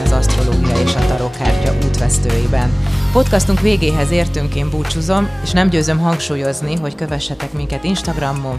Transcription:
Already playing: F4 G#4 A#4 F5
0.06 G#1, kick, closed hi-hat
0.29 cross-stick, closed hi-hat
0.41 closed hi-hat
0.52 F2, kick, closed hi-hat
0.64 cross-stick
0.75 F4 G#4 C#5, cross-stick, closed hi-hat
0.87 cross-stick, closed hi-hat
0.97 F#1 F#4 A#4 F#5, kick, ride
1.02 C#5
1.43 F#1 F#4 A#4 F#5, kick, ride
1.48 C#5

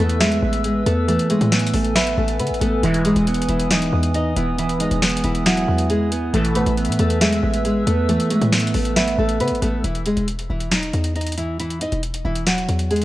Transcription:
Already playing: E3 A3 B3 B4 E5 E6
0.00 E2 A3 A4
0.09 closed hi-hat
0.20 G#3 G#4 E5, snare, closed hi-hat
0.32 closed hi-hat
0.42 A1
0.53 closed hi-hat
0.64 G#3 G#4, closed hi-hat
0.86 E2 A3 B3 A4, closed hi-hat
1.08 E3 A3 A4 G#5, closed hi-hat
1.19 closed hi-hat
1.30 G#3 A3 G#4, closed hi-hat
1.41 A2, closed hi-hat
1.52 B3, snare, closed hi-hat
1.59 closed hi-hat
1.67 closed hi-hat
1.74 A1 A3 A4, open hi-hat
1.84 closed hi-hat
1.95 B3 B4 E5, snare, closed hi-hat
2.07 closed hi-hat
2.18 A1 A3 A4
2.28 closed hi-hat
2.40 C#3 B3 B4, closed hi-hat
2.47 A1, closed hi-hat
2.54 closed hi-hat
2.61 A1 A3 B3 A4, closed hi-hat
2.83 E1 G#2 E3 G#3 E4 D#6, closed hi-hat
2.94 closed hi-hat
3.05 G#3 G#4, closed hi-hat
3.16 E1, closed hi-hat
3.27 B3, closed hi-hat
3.34 closed hi-hat
3.42 closed hi-hat
3.49 E1 E3 E4, closed hi-hat
3.60 closed hi-hat
3.71 E3 D#4 D#5, snare, closed hi-hat
3.82 closed hi-hat
3.93 E2
4.03 closed hi-hat
4.15 D#4 D#5, closed hi-hat
4.37 E1 E3 B3 E4, closed hi-hat
4.59 E3 E4, closed hi-hat
4.69 closed hi-hat
4.80 G#3 D#4 D#5, closed hi-hat
4.91 E1, closed hi-hat
5.02 B3, snare, closed hi-hat
5.10 closed hi-hat
5.17 closed hi-hat
5.24 E1 E3 E4, closed hi-hat
5.35 closed hi-hat
5.46 F#3 E4 F#4, snare, closed hi-hat
5.57 closed hi-hat
5.68 E2
5.78 closed hi-hat
5.90 G#3 G#4, closed hi-hat
6.12 B3, closed hi-hat
6.33 A1 B2 E3 A3 A4 B4 E5 E6, closed hi-hat
6.45 closed hi-hat
6.55 A3 B3 B4, closed hi-hat
6.66 A1, closed hi-hat
6.77 B3, closed hi-hat
6.85 A2, closed hi-hat
6.92 closed hi-hat
6.99 E2 A3 A4, closed hi-hat
7.10 closed hi-hat
7.21 G#3 G#4 E5, snare, closed hi-hat
7.32 closed hi-hat
7.43 A1
7.54 closed hi-hat
7.65 G#3 G#4, closed hi-hat
7.87 E2 A3 B3 A4, closed hi-hat
8.08 E3 A3 A4, closed hi-hat
8.20 closed hi-hat
8.31 G#3 A3 G#4, closed hi-hat
8.42 A2, closed hi-hat
8.53 B3, snare, closed hi-hat
8.60 closed hi-hat
8.67 closed hi-hat
8.74 A1 A3 A4, open hi-hat
8.85 closed hi-hat
8.96 B3 B4 E5, snare, closed hi-hat
9.08 closed hi-hat
9.18 A1 A3 A4
9.29 closed hi-hat
9.40 C#3 B3 B4, closed hi-hat
9.48 A1, closed hi-hat
9.55 closed hi-hat
9.62 A1 A3 B3 A4, closed hi-hat
9.84 E1 E3 E4, closed hi-hat
9.95 closed hi-hat
10.06 G#3 G#4, closed hi-hat
10.17 E1, closed hi-hat
10.28 closed hi-hat
10.39 closed hi-hat
10.50 E1 E3 E4
10.60 closed hi-hat
10.71 D#4 D#5, snare, closed hi-hat
10.83 closed hi-hat
10.93 E2, closed hi-hat
11.04 closed hi-hat
11.15 D#4 D#5, closed hi-hat
11.21 closed hi-hat
11.26 closed hi-hat
11.32 closed hi-hat
11.37 E3 E4, closed hi-hat
11.59 E3 E4, closed hi-hat
11.70 closed hi-hat
11.81 D#4 D#5, closed hi-hat
11.92 E1, closed hi-hat
12.03 closed hi-hat
12.14 closed hi-hat
12.25 E1 E3 E4
12.36 closed hi-hat
12.47 F#3 F#4, snare, closed hi-hat
12.58 closed hi-hat
12.69 E2, closed hi-hat
12.79 closed hi-hat
12.91 G#3 G#4, closed hi-hat
12.96 closed hi-hat

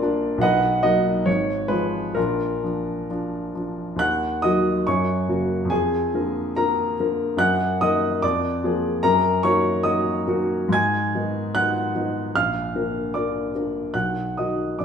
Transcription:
Already playing: A#1 A#3 D4 F4 A#4 D5 F5
0.02 A#3 D4
0.38 B1 F#5
0.42 B4 D#5
0.83 F#3 A#3 D#4 D#5
1.26 G#1 C#5
1.68 F3 G#3 F4 B4
2.15 A#1 D4 F4 A#4
2.63 F3 D4
3.10 F3 D4
3.54 F3 D4
3.96 D#2 F#6
4.00 F#5
4.42 D#3 F#3 F#4 D#5 D#6
4.87 F#2 C#5 C#6
5.29 C#3 A#3 F#4
5.65 F2
5.70 G#4 G#5
6.14 D3 A#3 A#4
6.56 D3 A#3 A#4 A#5
7.00 D3 A#3 A#4
7.37 F#2 F#5 F#6
7.81 D#3 A#3 A#4 D#5 D#6
8.22 F2 D5 D6
8.64 F3 A#3 G#4
9.03 F#2 A#4 A#5
9.43 D#3 A#3 F#4 C#5 C#6
9.83 D#3 A#3 F#4 D#5 D#6
10.28 D#3 A#3 F#4
10.69 G#2 G#6
10.74 G#5
11.15 D#3 B3 D#4
11.55 D#3 B3 D#4 F#5 F#6
11.95 D#3 B3 D#4
12.36 A#1 F5 F6
12.75 D3 A#3 A#4
13.14 D3 A#3 A#4 D5 D6
13.55 D3 A#3 A#4
13.94 B1 F#5 F#6
14.37 D#3 D#4 F#4 D#5 D#6
14.79 A#1 D5 D6

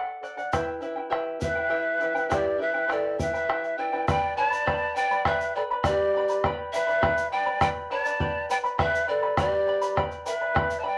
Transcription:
Already playing: A4 D5 F#5
0.23 A4 D5 F#5, bombo rim, shaker
0.37 D5 F#5, shaker
0.52 E4 G4 B4 E5 G5, bombo rim, bombo low, shaker
0.68 bombo rim
0.81 E4 B4 E5 G5, shaker
0.96 E4 B4 G5, bombo rim
1.10 E4 G4 B4 E5 G5, bombo rim
1.40 E4 B4 C5 E5 G5, bombo low, shaker
1.47 B4
1.55 E4 B4 G5
1.70 E4 G4 B4 E5 G5
2.00 E4 B4 E5 G5, bombo rim, shaker
2.15 E4 B4 G5, shaker
2.29 E4 G4 B4 D5 E5 G5, bombo rim, bombo low, shaker
2.58 E4 B4 E5 G5
2.62 B4
2.74 E4 B4 G5, bombo rim
2.88 E4 G4 B4 D5 E5 G5, bombo rim, shaker
2.93 A4
3.18 E4 B4 E5 G5, bombo rim, bombo low, shaker
3.33 E4 B4 G5, shaker
3.49 E4 G4 B4 E5 G5, bombo rim
3.64 bombo rim, shaker
3.78 E4 B4 D5 E5 G5, bombo rim
3.93 E4 B4 G5
4.08 G4 B4 D5 G5 B5, bombo rim, bombo low, shaker
4.37 B4 C#5 D5 G5 A5 B5, bombo rim
4.50 B4 D5 B5, shaker
4.66 G4 B4 D5 G5 B5, bombo rim, bombo low
4.96 B4 D5 G5 B5, shaker
5.11 B4 D5 B5, bombo rim, shaker
5.25 G4 B4 D5 E5 G5 B5, bombo rim, bombo low
5.40 shaker
5.55 A4 B4 D5 G5 B5, bombo rim
5.70 B4 D5 B5, bombo rim
5.84 G4 B4 D5 G5 B5, bombo rim, bombo low, shaker
6.14 B4 D5 G5 B5, bombo rim
6.29 B4 D5 B5, shaker
6.44 G4 B4 D5 G5 B5, bombo rim, bombo low
6.72 B4 C5 D5 E5 G5 B5, shaker
6.77 B4
6.87 B4 D5 B5, bombo rim, shaker
7.01 G4 B4 D5 G5 B5, bombo rim, bombo low
7.18 shaker
7.32 B4 D5 G5 B5, bombo rim
7.46 B4 D5 B5, bombo rim
7.61 G4 B4 D5 G5 B5, bombo rim, bombo low, shaker
7.90 B4 D5 G5 A5 B5, bombo rim
8.05 B4 D5 B5, shaker
8.20 G4 B4 D5 G5 B5, bombo low
8.49 B4 D5 G5 B5, shaker
8.64 B4 D5 B5, bombo rim, shaker
8.78 G4 B4 D5 E5 G5 B5, bombo rim, bombo low
8.95 shaker
9.08 A4 B4 D5 G5 B5, bombo rim
9.23 B4 D5 B5, bombo rim
9.37 G4 B4 D5 G5 B5, bombo rim, bombo low, shaker
9.53 bombo rim
9.67 B4 D5 G5 B5, bombo rim
9.81 B4 D5 B5, bombo rim, shaker
9.96 G4 B4 D5 G5 B5, bombo rim, bombo low
10.11 bombo rim, shaker
10.26 B4 D5 E5 G5 B5, bombo rim, shaker
10.41 B4 D5 B5
10.55 G4 B4 D5 G5 B5, bombo rim, bombo low
10.70 shaker
10.80 D5 E5 G5 A5
10.84 B4 G5 B5, bombo rim
10.88 D5

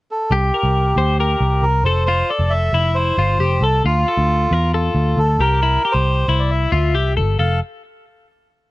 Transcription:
0.11 A4
0.31 C2 G4
0.54 A#4
0.63 C2
0.96 D2 C5
1.18 G4 A#4
1.41 C2
1.62 C2 A#4
1.83 F1 A4 C5
2.06 F4 C5
2.30 A4 D5
2.39 F1
2.50 E5
2.73 F1 E4
2.95 C5
3.18 G1 F4
3.39 F1 G4
3.61 C2 A4
3.85 D2 F4
4.08 A4
4.17 D2
4.51 E2 A#4
4.74 F4 A4
4.95 D2
5.17 D2 A4
5.39 C2 G4 A#4
5.63 E4
5.85 G4
5.92 C2 C5
6.28 C2 E4
6.39 D5
6.51 E5
6.72 D2 F4
6.95 C2 G4
7.17 G1 A4
7.39 F1 A4 F5

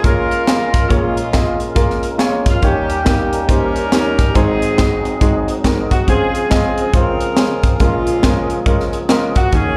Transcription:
Already playing: C#2 C#3 G#3 C#4 F4 A#4
0.03 A#3 F4 G#4 A#4 C#5, kick, closed hi-hat
0.31 closed hi-hat
0.47 A#3 F4 G#4 A#4, snare, closed hi-hat
0.74 kick, snare, closed hi-hat
0.89 A#1 A#2 G#3 A#3 C#4 F4 G#4 C#5, kick, closed hi-hat
1.17 closed hi-hat
1.33 A#3 F4 G#4 D#5, kick, snare, closed hi-hat
1.60 closed hi-hat
1.75 A#3 F4 G#4 A#4, kick, closed hi-hat
1.90 snare
2.03 closed hi-hat
2.18 A#3 F4 G#4 C#5, snare, closed hi-hat
2.46 F4, kick, snare, closed hi-hat
2.62 D#2 D#3 G3 A#3 C#4 D#4 G4 C#5, kick, closed hi-hat
2.90 closed hi-hat
3.05 A#3 C#4 D#4 G4 A#4, kick, snare, closed hi-hat
3.33 closed hi-hat
3.48 A#3 C#4 D#4 G4 A#4 C5, kick, closed hi-hat
3.76 closed hi-hat
3.92 A#3 D#4 G4 C#5, snare, closed hi-hat
4.19 kick, snare, closed hi-hat
4.35 G#1 G#2 F#3 G#3 C4 D#4 F#4 G#4 C5, kick, closed hi-hat
4.62 closed hi-hat
4.77 G#3 D#4 F#4 D#5, kick, snare, closed hi-hat
5.05 closed hi-hat
5.21 G#3 D#4 F#4 G#4, kick, closed hi-hat
5.48 closed hi-hat
5.64 G#3 D#4 F#4 A#4, kick, snare, closed hi-hat
5.91 F#4, kick, closed hi-hat
6.07 C#2 C#3 F3 G#3 C4 C#4 F4 G#4 C5, kick, closed hi-hat
6.35 closed hi-hat
6.50 G#3 C4 C#4 F4 G#4 D#5, kick, snare, closed hi-hat
6.78 closed hi-hat
6.93 G#3 C#4 F4 A#4 C5, kick, closed hi-hat
7.21 closed hi-hat
7.37 G#3 C#4 F4 G#4, snare, closed hi-hat
7.63 kick, closed hi-hat
7.79 A#1 A#2 F3 G#3 A#3 C#4 F4 A#4, kick, closed hi-hat
8.07 closed hi-hat
8.22 G#3 C#4 F4 A#4, kick, snare, closed hi-hat
8.50 closed hi-hat
8.66 G#3 C#4 F4 A#4, kick, closed hi-hat
8.80 snare
8.93 closed hi-hat
9.09 G#3 C#4 F4 A#4, snare, closed hi-hat
9.35 F#4, kick, closed hi-hat
9.52 D#2 D#3 A#3 C#4 D#4 F#4 G#4 C#5, kick, closed hi-hat

